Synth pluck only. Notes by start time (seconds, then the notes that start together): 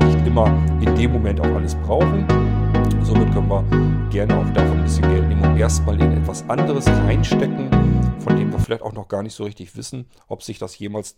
0.01 D#3 A#3 C#4 F#4
0.46 D#3 A#3 C#4 F#4
0.86 D#3 A#3 C#4 F#4
1.43 D#3 A#3 C#4 F#4
2.00 D#3 A#3 C#4 F#4
2.29 D#3 G#3 B3 F#4
2.74 D#3 G#3 B3 F#4
3.15 D#3 G#3 B3 F#4
3.72 D#3 G#3 B3 F#4
4.29 D#3 G#3 B3 F#4
4.58 D#3 A#3 C#4 F#4
5.03 D#3 A#3 C#4 F#4
5.43 D#3 A#3 C#4 F#4
6.01 D#3 A#3 C#4 F#4
6.58 D#3 A#3 C#4 F#4
6.86 D#3 G#3 B3 F#4
7.31 D#3 G#3 B3 F#4
7.72 D#3 G#3 B3 F#4
8.29 D#3 G#3 B3 F#4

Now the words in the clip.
nicht immer in dem Moment auch alles brauchen. Somit können wir gerne auch davon ein bisschen Geld nehmen und erstmal in etwas anderes reinstecken, von dem wir vielleicht auch noch gar nicht so richtig wissen, ob sich das jemals